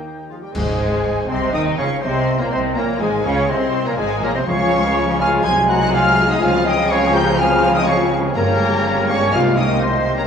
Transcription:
Already playing: D#2 D#4 G4 G5 A#5
0.29 F3 F4 G#4 F5
0.41 G3 G4 A#4 G5
0.53 G#1 G#2 G#3 G#4 C5 G#5, concert bass drum, crash
1.27 C2 C3 C4 C5 D#5 C6
1.52 D#2 D#3 D#4 D#5 G5 D#6
1.77 C#2 C#3 C#4 C#5 F5 C#6
2.01 C2 C3 C4 C5 D#5 C6
2.38 A#2 A#3 A#4 C#5 A#5
2.50 C2 C3 C4 C5 D#5 C6
2.74 A#1 A#2 A#3 A#4 C#5 A#5
2.99 G#1 G#2 G#3 G#4 C5 G#5
3.23 C#2 C#3 C#4 C#5 F5 C#6
3.48 C2 C3 C4 C5 D#5 C6
3.85 A#2 A#3 A#4 C#5 A#5
3.96 G#1 G#2 G#3 G#4 C5 G#5
4.20 A#1 A#2 A#3 A#4 C#5 A#5
4.34 C3 C4 C5 D#5 C6
4.46 C#2 C#3 F3 G#3 C#4 G#4 C#5 F5 C#6
5.19 F4 F5 G#5 F6
5.44 C2 C3 F#3 D#4 G#4 G#5 C6 G#6
5.69 F#4 F#5 A#5 F#6
5.93 F4 F5 G#5 F6
6.28 D#4 D#5 F#5 D#6
6.40 C#2 C#3 F3 C4 F4 F5 G#5 F6
6.65 D#4 D#5 G5 D#6
6.90 C#4 C#5 F5 C#6
7.14 G4 G5 A#5 G6
7.38 F4 F5 G#5 F6
7.75 D#4 D#5 G5 D#6
7.86 C#4 C#5 F5 C#6
8.34 G1 G2 C#3 G3 A#3 C#4 G4 A#4 C#5 A#5
9.09 C#4 C#5 F5 C#6
9.32 C2 C3 D#3 C4 D#4 F4 F5 G#5 F6
9.56 D#4 D#5 G5 D#6
9.80 C4 C5 D#5 C6
10.17 A#3 A#4 C#5 A#5

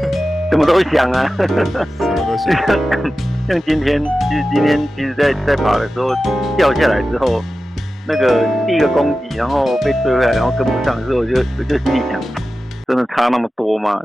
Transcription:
Already playing: C#2 C#5
0.13 F2 D#5, hi-hat pedal, ride
0.63 D#2, ride
1.14 G2, hi-hat pedal, ride
1.48 G3 D4 D#4 F4 A#4, ride
1.65 D2, ride
2.00 G3 D4 D#4 F4 A#4 F5
2.16 D#2 G5, hi-hat pedal, ride
2.51 muted upright bass stroke, kick, ride
2.67 C#2 G#3 C#4 D#4 E4 B4, ride
3.18 B1, hi-hat pedal, ride
3.53 muted upright bass stroke, ride
3.69 F#1, ride
4.05 F#5
4.20 A#1 G#5, hi-hat pedal, ride
4.55 G#3 C4 D#4 G4 A#4, ride
4.72 G#1, ride
5.22 G1, hi-hat pedal, ride
5.58 G#3 C4 D#4 G4 A#4, ride
5.74 A#1, ride
6.09 G5
6.24 C2 G3 G#3 C4 D#4 C5 G#5, hi-hat pedal, ride
6.42 snare
6.59 snare, ride
6.74 D2 G3 A#3 D4 F4 A4, ride
6.92 A#1
7.10 G1
7.26 F2, hi-hat pedal, ride
7.77 G2, ride
8.13 D#5
8.28 A2 G3 A#3 D4 E4 A4 E5, hi-hat pedal, ride
8.79 F2 G3 C4 E4 F4 A4, ride
9.14 muted upright bass stroke
9.30 D2, hi-hat pedal, ride
9.48 snare
9.65 D#5, muted upright bass stroke, snare
9.81 C2 E5, ride
10.33 A#1, snare, hi-hat pedal, ride
10.66 A3 C4 D#4 G4 A4, kick, ride
10.84 A1, ride
11.35 C2, hi-hat pedal, ride
11.69 ride
11.86 D2 C4 D4 D#4 F#4 A4, ride
12.21 snare
12.37 A1, hi-hat pedal, ride
12.71 ride

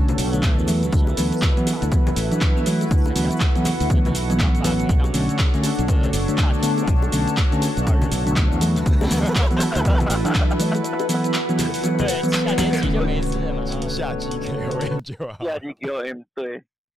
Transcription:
Already playing: D3 A3 C#4 D4 F#4 A4 B4 C#5 A5
0.08 closed hi-hat, high conga, cabasa
0.18 B1, open hi-hat, cabasa
0.33 D3 A3 D4, closed hi-hat, cabasa
0.43 kick, clap, closed hi-hat, cabasa
0.58 E2, cabasa
0.67 E3 F#3 A3 E4 B4, open hi-hat, high bongo, cabasa
0.83 D2, closed hi-hat, cabasa
0.93 D2, kick, closed hi-hat, cabasa
1.07 high bongo, cabasa
1.17 D2 E3 F#3 B3, open hi-hat, cabasa
1.32 closed hi-hat, cabasa
1.42 kick, clap, closed hi-hat, cabasa
1.57 E3 F#3 B3, closed hi-hat, cabasa
1.67 open hi-hat, high bongo, cabasa
1.79 D2 F#5, closed hi-hat
1.83 cabasa
1.91 E3 F#3 B3, kick, closed hi-hat, cabasa
2.07 closed hi-hat, high conga, cabasa
2.16 A1, open hi-hat, cabasa
2.31 E3 F#3 D4, closed hi-hat, cabasa
2.41 kick, clap, closed hi-hat, cabasa
2.57 cabasa
2.66 E3 F#3 A3, open hi-hat, cabasa
2.81 closed hi-hat, high bongo, cabasa
2.91 D2, kick, closed hi-hat, cabasa
3.06 high bongo, cabasa
3.15 D2 E3 F#3 B3, open hi-hat, cabasa
3.31 closed hi-hat, cabasa
3.40 kick, clap, closed hi-hat, cabasa
3.55 E3 F#3 B3, closed hi-hat, cabasa
3.65 clap, open hi-hat, high bongo, high conga, cabasa
3.80 D2, open hi-hat, cabasa
3.90 E3 F#3 B3, kick, closed hi-hat, cabasa
4.05 closed hi-hat, high conga, cabasa
4.15 B1, open hi-hat, cabasa
4.30 E3 F#3 B3, closed hi-hat, cabasa
4.40 kick, clap, closed hi-hat, cabasa
4.55 A1, closed hi-hat, cabasa
4.64 E3 F#3 B3, open hi-hat, high bongo, low conga, cabasa
4.80 closed hi-hat, cabasa
4.89 B1 D4 A4 C#5, kick, closed hi-hat, cabasa
5.04 high bongo, cabasa
5.14 B1 D3 A3 C#4, open hi-hat, cabasa
5.29 closed hi-hat, cabasa
5.39 kick, clap, closed hi-hat, cabasa
5.45 B4
5.54 D3 A3 C#4, closed hi-hat, cabasa
5.63 open hi-hat, high bongo, cabasa
5.73 A5
5.79 B1, closed hi-hat, cabasa
5.88 D3 A3 C#4, kick, closed hi-hat, cabasa
6.03 closed hi-hat, high conga, cabasa
6.13 F#1, open hi-hat, cabasa
6.28 D3 A3 D4, closed hi-hat, cabasa
6.38 kick, clap, closed hi-hat, cabasa
6.54 cabasa
6.63 D3 A3 B3, open hi-hat, cabasa
6.77 closed hi-hat, high bongo, cabasa
6.87 B1, kick, closed hi-hat, cabasa
7.02 high bongo, cabasa
7.12 B1 D3 A3 C#4, open hi-hat, cabasa
7.27 closed hi-hat, cabasa
7.37 kick, clap, closed hi-hat, cabasa
7.52 D3 A3 C#4, closed hi-hat, cabasa
7.62 open hi-hat, high bongo, cabasa
7.77 B1, closed hi-hat, cabasa
7.87 D3 A3 C#4, kick, closed hi-hat, cabasa
8.02 closed hi-hat, high conga, cabasa
8.12 B1, open hi-hat, cabasa
8.26 D3 A3 D4, closed hi-hat, cabasa
8.36 kick, clap, closed hi-hat, cabasa
8.52 E2, cabasa
8.61 E3 F#3 A3 E4 A4 B4, open hi-hat, high bongo, cabasa
8.76 D2, closed hi-hat, cabasa
8.86 D2, kick, closed hi-hat, cabasa
9.01 high bongo, cabasa
9.10 D2 E3 F#3 B3, open hi-hat, cabasa
9.26 closed hi-hat, cabasa
9.35 kick, clap, closed hi-hat, cabasa
9.50 E3 F#3 B3, closed hi-hat, cabasa
9.60 open hi-hat, high bongo, cabasa
9.75 D2, closed hi-hat, cabasa
9.85 E3 F#3 B3, kick, closed hi-hat, cabasa
10.00 F#5, closed hi-hat, high conga, cabasa
10.10 A1, open hi-hat, cabasa
10.25 E3 F#3 D4, closed hi-hat, cabasa
10.35 kick, clap, closed hi-hat, cabasa
10.51 cabasa
10.59 E3 F#3 A3, open hi-hat, cabasa
10.75 closed hi-hat, high bongo, cabasa
10.84 closed hi-hat, cabasa
10.99 closed hi-hat, high bongo, cabasa
11.09 E3 F#3 B3, open hi-hat, cabasa
11.24 closed hi-hat, cabasa
11.34 clap, closed hi-hat, cabasa
11.49 E3 F#3 B3, closed hi-hat, cabasa
11.58 clap, open hi-hat, high bongo, high conga, cabasa
11.74 open hi-hat, cabasa
11.83 E3 F#3 B3, closed hi-hat, cabasa
11.99 closed hi-hat, high conga, cabasa
12.08 open hi-hat, cabasa
12.23 E3 F#3 B3, closed hi-hat, cabasa
12.33 snare, clap, closed hi-hat, cabasa
12.48 snare, closed hi-hat, cabasa
12.58 E3 F#3 B3, snare, open hi-hat, high bongo, low conga, cabasa
12.73 snare, closed hi-hat, cabasa
12.82 B2 D3 A3 C#4 F#4 A4 C#5, closed hi-hat, impact
13.05 A5
13.23 closed hi-hat
13.32 closed hi-hat
13.72 closed hi-hat
13.82 closed hi-hat
13.97 closed hi-hat
14.22 closed hi-hat
14.31 closed hi-hat
14.46 closed hi-hat
14.71 closed hi-hat
14.81 closed hi-hat

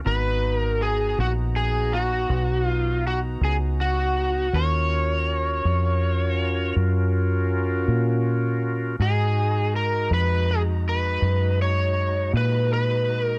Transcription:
0.05 G#1 B3 D#4 F#4 B4 A#5
0.60 A#4
0.82 G#4
1.18 A#1 F#4
1.56 G#4
1.93 F#4
2.30 B1
2.69 F4
3.07 F#4
3.41 C#2 G#4
3.81 F#4
4.53 D#2 C#4 F4 F#4 A#4 C#5
5.65 F2
6.76 F#2
7.88 A#2
9.00 G#2 G#3 D#4 F#4 G#4 A#5
9.76 A#4
10.11 F2 B4
10.51 G#4
10.89 B4
11.22 F#2
11.62 C#5
12.33 A#2 B4
12.73 B4
13.25 A#4

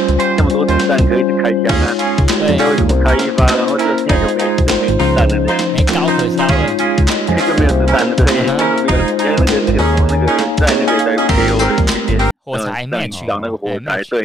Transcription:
Already playing: G3 C#4 F4 C5
0.08 C#2, closed hi-hat
0.19 C#4 F4 G4 C5, closed hi-hat
0.38 F2, kick, closed hi-hat
0.50 G3 C#4 F4 C5, closed hi-hat
0.68 D#2 C#4 F4 G4 C5, closed hi-hat
0.79 snare, closed hi-hat
0.98 C2, kick, closed hi-hat
1.10 G3 C#4 F4 C5
1.69 D#2 G#3 C#4 D#4 F4 G#4 C#5, kick, closed hi-hat, crash
1.88 closed hi-hat
1.99 C#4 F4 G#4, closed hi-hat
2.18 C#2, kick, closed hi-hat
2.29 G#3 D#4 F4 G4, snare, clap, closed hi-hat
2.48 F2, closed hi-hat
2.59 C#4 F4 G#4, clap, open hi-hat
2.78 D#2, kick, closed hi-hat
2.89 C2 A#3 C#4 E4 C5, closed hi-hat
3.07 C#4 E4 A#4, closed hi-hat
3.19 snare, closed hi-hat
3.38 C2, kick, closed hi-hat
3.48 A#3 C#4 E4 C5, snare, clap, closed hi-hat
3.68 closed hi-hat
3.79 C#4 E4 A#4, closed hi-hat
3.98 closed hi-hat
4.09 F1 G#3 D#4 F4 G#4 C5, kick, closed hi-hat
4.29 closed hi-hat
4.39 D#4 F4 G#4, closed hi-hat
4.58 C2, kick, closed hi-hat
4.69 G#1 G#3 D#4 F4 C5, snare, clap, closed hi-hat
4.88 G#1, closed hi-hat
4.99 C#2 F3 C#4 D#4 F4 C5, open hi-hat
5.18 kick, closed hi-hat
5.30 closed hi-hat
5.48 D#4 F4 C5, closed hi-hat
5.59 snare, closed hi-hat
5.78 kick, closed hi-hat
5.88 F3 C#4 D#4 F4, snare, clap, closed hi-hat
6.07 D#4 F4 C5, closed hi-hat
6.19 closed hi-hat
6.38 D#4 F4 C5, closed hi-hat
6.49 D#2 G#3 C#4 D#4 F4 G#4 C#5, kick, closed hi-hat
6.68 closed hi-hat
6.79 C#4 F4 G#4, closed hi-hat
6.98 C#2, kick, closed hi-hat
7.08 G4 D#5, snare, clap, closed hi-hat
7.27 F2 C5 G#5, closed hi-hat
7.39 C#4 F4 G#4, clap, open hi-hat
7.58 D#2 G#4 F5, kick, closed hi-hat
7.69 C2 A#3 C#4 E4 C5, closed hi-hat
7.88 C#4 E4 A#4, closed hi-hat
7.99 snare, closed hi-hat
8.18 C2, kick, closed hi-hat
8.28 A#3 C#4 E4 C5, snare, clap, closed hi-hat
8.48 closed hi-hat
8.59 C#4 E4 A#4, closed hi-hat
8.78 closed hi-hat
8.88 F1 G#3 D#4 F4 G#4 C5, kick, closed hi-hat
9.08 closed hi-hat
9.19 D#4 F4 G#4, closed hi-hat
9.37 C2, kick, closed hi-hat
9.48 G#1 G#3 D#4 F4 A#4, snare, clap, closed hi-hat
9.67 G#1, closed hi-hat
9.78 D#2 A#3 C#4 D#4 G#4 C#5 A#5, open hi-hat
9.97 kick, closed hi-hat
10.09 G#5, closed hi-hat
10.27 C#4 D#4 G#4, closed hi-hat
10.39 F5, snare, closed hi-hat
10.57 kick, closed hi-hat
10.68 A#3 D#4 G#4 C#5 D#5, snare, clap, closed hi-hat
10.87 C#4 D#4 G#4, closed hi-hat
10.99 F5, closed hi-hat
11.17 C#4 D#4 G#4, closed hi-hat
11.29 G#1 G#3 A#3 C4 G4 A#4, kick, closed hi-hat, crash, tambourine
11.36 C4
11.48 closed hi-hat
11.59 C4 G4 A#4, closed hi-hat, tambourine
11.78 A#1, kick, closed hi-hat
11.88 G1, snare, clap, closed hi-hat, tambourine
12.08 G1, closed hi-hat
12.19 C4 G4 A#4, open hi-hat

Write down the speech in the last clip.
那么多子弹可以去开枪啊，对，现在为什么开一发，然后就现在就没就没子弹了？这样没高可烧了，对，就没有子弹了，对，uh huh. 就是没有那那个那个什么那个 在那个 WKO 的训练火柴面去找那个火柴，对。